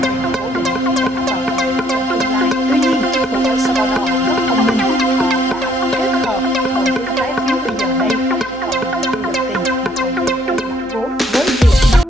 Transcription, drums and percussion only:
0.03 cross-stick
0.34 cross-stick
0.75 cross-stick
1.06 cross-stick
1.48 cross-stick
1.79 cross-stick
2.20 cross-stick
2.51 cross-stick
2.93 cross-stick
3.24 cross-stick
3.65 cross-stick
3.96 cross-stick
4.38 cross-stick
4.69 cross-stick
5.20 cross-stick
5.51 cross-stick
5.93 cross-stick
6.24 cross-stick
6.65 cross-stick
6.96 cross-stick
7.38 cross-stick
7.69 cross-stick
8.10 cross-stick
8.41 cross-stick
8.82 cross-stick
9.13 cross-stick
9.55 cross-stick
9.86 cross-stick
10.27 cross-stick
10.58 cross-stick
11.20 snare
11.34 snare
11.48 snare
11.62 kick, closed hi-hat, ride, crash
11.72 closed hi-hat
11.82 cross-stick, open hi-hat, ride
11.93 closed hi-hat

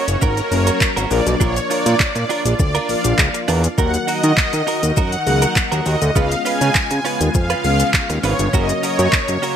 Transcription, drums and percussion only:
0.08 closed hi-hat, shaker
0.22 kick, shaker
0.37 closed hi-hat, shaker
0.52 open hi-hat, shaker
0.67 closed hi-hat, shaker
0.81 kick, clap, shaker
0.97 closed hi-hat, shaker
1.11 open hi-hat, shaker
1.27 closed hi-hat, shaker
1.41 kick, shaker
1.56 closed hi-hat, shaker
1.71 open hi-hat, shaker
1.86 closed hi-hat, shaker
2.00 kick, clap, shaker
2.16 closed hi-hat, shaker
2.30 open hi-hat, shaker
2.46 closed hi-hat, shaker
2.59 kick, shaker
2.75 closed hi-hat, shaker
2.89 open hi-hat, shaker
3.04 closed hi-hat, shaker
3.19 kick, clap, shaker
3.34 closed hi-hat, shaker
3.48 open hi-hat, shaker
3.64 closed hi-hat, shaker
3.78 kick, shaker
3.94 closed hi-hat, shaker
4.08 open hi-hat, shaker
4.24 closed hi-hat, shaker
4.37 kick, clap, shaker
4.53 closed hi-hat, shaker
4.67 open hi-hat, shaker
4.83 closed hi-hat, shaker
4.97 kick, shaker
5.12 closed hi-hat, shaker
5.27 open hi-hat, shaker
5.42 closed hi-hat, shaker
5.56 kick, clap, shaker
5.72 closed hi-hat, shaker
5.86 open hi-hat, shaker
6.02 closed hi-hat, shaker
6.16 kick, shaker
6.32 closed hi-hat, shaker
6.46 open hi-hat, shaker
6.61 closed hi-hat, shaker
6.75 kick, clap, shaker
6.91 closed hi-hat, shaker
7.05 open hi-hat, shaker
7.21 closed hi-hat, shaker
7.34 kick, shaker
7.50 closed hi-hat, shaker
7.64 open hi-hat, shaker
7.80 closed hi-hat, shaker
7.94 kick, clap, shaker
8.10 closed hi-hat, shaker
8.23 open hi-hat, shaker
8.39 closed hi-hat, shaker
8.53 kick, shaker
8.69 closed hi-hat, shaker
8.83 open hi-hat, shaker
8.99 closed hi-hat, shaker
9.13 kick, clap, shaker
9.28 closed hi-hat, shaker
9.43 open hi-hat, shaker

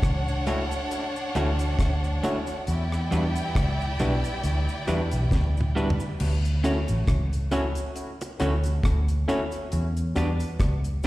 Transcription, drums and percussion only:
0.03 kick, cross-stick, closed hi-hat, cabasa
0.28 cabasa
0.47 closed hi-hat, cabasa
0.71 closed hi-hat, cabasa
0.91 closed hi-hat, cabasa
1.16 cabasa
1.35 closed hi-hat, cabasa
1.59 closed hi-hat, cabasa
1.79 kick, cross-stick, closed hi-hat, cabasa
2.04 cabasa
2.24 closed hi-hat, cabasa
2.47 closed hi-hat, cabasa
2.67 closed hi-hat, cabasa
2.92 cross-stick, cabasa
3.12 closed hi-hat, cabasa
3.36 closed hi-hat, cabasa
3.55 kick, cross-stick, closed hi-hat, cabasa
3.81 cabasa
3.99 closed hi-hat, cabasa
4.24 closed hi-hat, cabasa
4.44 closed hi-hat, cabasa
4.69 cabasa
4.88 closed hi-hat, cabasa
5.11 closed hi-hat, cabasa
5.31 kick, snare, cabasa
5.57 mid tom, cabasa
5.77 cabasa
5.90 floor tom
6.00 cabasa
6.20 crash, cabasa
6.45 closed hi-hat, cabasa
6.64 closed hi-hat, cabasa
6.88 closed hi-hat, cabasa
7.08 kick, cross-stick, closed hi-hat, cabasa
7.33 closed hi-hat, cabasa
7.51 closed hi-hat, cabasa
7.75 closed hi-hat, cabasa
7.96 closed hi-hat, cabasa
8.21 closed hi-hat, cabasa
8.40 closed hi-hat, cabasa
8.64 closed hi-hat, cabasa
8.83 kick, cross-stick, closed hi-hat, cabasa
9.08 closed hi-hat, cabasa
9.29 closed hi-hat, cabasa
9.51 closed hi-hat, cabasa
9.72 closed hi-hat, cabasa
9.97 closed hi-hat, cabasa
10.16 closed hi-hat, cabasa
10.40 closed hi-hat, cabasa
10.60 kick, cross-stick, closed hi-hat, cabasa
10.84 closed hi-hat, cabasa
11.03 cabasa

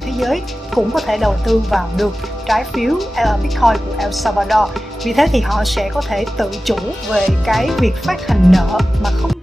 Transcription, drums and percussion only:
0.12 shekere
0.22 cross-stick, shekere
0.37 shekere
0.48 shekere
0.63 shekere
0.72 cross-stick, shekere
0.88 shekere
0.98 shekere
1.14 shekere
1.23 shekere
1.38 shekere
1.48 shekere
1.63 shekere
1.73 cross-stick, shekere
1.89 shekere
1.98 shekere
2.13 shekere
2.24 cross-stick, shekere
2.39 shekere
2.49 shekere
2.64 shekere
2.74 cross-stick, shekere
2.89 shekere
3.00 shekere
3.14 shekere
3.25 shekere
3.40 shekere
3.50 shekere
3.65 shekere
3.75 cross-stick, shekere
3.90 shekere
4.00 shekere
4.16 shekere
4.25 cross-stick, shekere
4.40 shekere
4.51 shekere
4.65 shekere
4.76 cross-stick, shekere
4.90 shekere
5.00 shekere
5.15 shekere
5.26 shekere
5.42 shekere
5.51 shekere
5.66 shekere
5.77 cross-stick, shekere
5.92 shekere
6.01 shekere
6.17 shekere
6.26 cross-stick, shekere
6.42 shekere
6.53 shekere
6.68 shekere
6.78 cross-stick, shekere
6.92 shekere
7.02 shekere
7.17 shekere
7.28 kick, muted conga, high conga, shekere
7.42 shekere
7.53 low conga, shekere
7.68 muted conga, high conga, shekere
7.78 kick, cross-stick, shekere
7.94 shekere
8.03 muted conga, high conga, shekere
8.18 shekere
8.28 kick, high conga, shekere
8.43 muted conga, shekere
8.54 high conga, shekere
8.68 shekere
8.79 kick, cross-stick, muted conga, shekere
8.94 kick, shekere
9.05 shekere
9.19 shekere
9.30 kick, shekere

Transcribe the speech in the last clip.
thế giới cũng có thể đầu tư vào được trái phiếu ờ, Bitcoin của El Salvador. Vì thế thì họ sẽ có thể tự chủ về cái việc phát hành nợ mà không